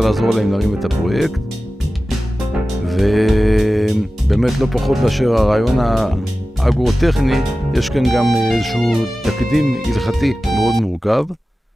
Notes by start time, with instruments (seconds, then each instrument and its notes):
Already playing: upright bass A#1
0.01 reed electric piano G3 C4 F4 A4, closed hi-hat
0.16 upright bass A#1, reed electric piano G3 C4 F4 A4
0.32 closed hi-hat
0.46 muted upright bass stroke
0.61 upright bass A1, kick, closed hi-hat
0.75 reed electric piano G3 C4 F4 G4, muted upright bass stroke
0.90 upright bass A#1, reed electric piano G3 C4 F4 A#4, kick, closed hi-hat
1.21 closed hi-hat
1.36 upright bass A#2
1.51 closed hi-hat
1.66 muted upright bass stroke
1.80 upright bass F2, closed hi-hat
1.96 muted upright bass stroke, kick
2.09 upright bass A#1, snare, closed hi-hat
2.39 reed electric piano G3 C4 F4 C5 G5, closed hi-hat
2.54 upright bass A#1, reed electric piano G3 C4 F4 A4
2.69 reed electric piano F5, closed hi-hat
2.84 reed electric piano D#5, muted upright bass stroke
2.99 upright bass A1, reed electric piano D5, kick, closed hi-hat
3.13 reed electric piano G3 C4 F4 A4, muted upright bass stroke
3.27 upright bass F#1, reed electric piano G#3 C#4 F#4 A#4, kick, closed hi-hat
3.58 closed hi-hat
3.74 upright bass F#2
3.88 closed hi-hat
4.04 muted upright bass stroke
4.18 upright bass C#2, closed hi-hat
4.33 muted upright bass stroke, kick
4.48 upright bass F#1, snare, closed hi-hat
4.77 reed electric piano G#3 C#4 F#4 C5, closed hi-hat
4.92 upright bass F#1, reed electric piano G#3 C#4 F#4 C#5, snare
5.08 closed hi-hat
5.37 upright bass F1, kick, closed hi-hat
5.52 reed electric piano G#3 C#4 F#4 C#5, muted upright bass stroke
5.67 upright bass F#1, reed electric piano G#3 C#4 F#4 A#4, kick, closed hi-hat
5.97 closed hi-hat
6.11 upright bass F#2
6.27 closed hi-hat
6.42 muted upright bass stroke
6.56 upright bass C#2, closed hi-hat
6.72 muted upright bass stroke, kick
6.85 upright bass F#1, snare, closed hi-hat
7.15 reed electric piano G#3 C#4 F#4 A#4 G#5, closed hi-hat
7.30 upright bass F#1, reed electric piano G#3 C#4 F#4 A#4 F#5, snare
7.44 upright bass D#2, reed electric piano F5, closed hi-hat
7.60 upright bass C#2
7.75 upright bass C2, reed electric piano C#5, kick, closed hi-hat
7.90 upright bass A#1, reed electric piano G#3 C#4 F#4 C#5
8.04 upright bass A#1, reed electric piano G3 C4 F4 A4, violin G5, kick, closed hi-hat
8.35 closed hi-hat
8.50 upright bass A#1, violin F5, snare
8.63 reed electric piano G3 C4 F4 A4, closed hi-hat
8.94 violin D5, closed hi-hat
9.23 upright bass A1, reed electric piano G3 C4 F4 A#4, violin C5, snare, closed hi-hat
9.39 kick
9.54 upright bass A#2, closed hi-hat
9.83 upright bass A#1, reed electric piano G3 C4 F4 A#4, violin A#4, closed hi-hat
10.14 upright bass F2, kick, closed hi-hat
10.29 muted upright bass stroke
10.44 upright bass A#1, reed electric piano G3 C4 F4 A4, violin G5, kick, closed hi-hat
10.74 closed hi-hat